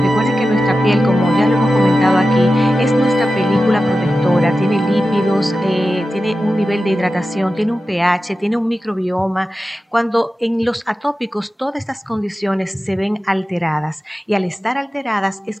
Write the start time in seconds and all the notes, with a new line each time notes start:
Already playing: C3 A3 B3 D4 A4 G5 B5
0.04 B4
3.55 F#3
4.05 D3
4.56 E3
5.04 A4
5.55 B4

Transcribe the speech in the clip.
Recuerden que nuestra piel, como ya lo hemos comentado aquí, es nuestra película protectora, tiene lípidos, eh, tiene un nivel de hidratación, tiene un pH, tiene un microbioma, cuando en los atópicos todas estas condiciones se ven alteradas y al estar alteradas es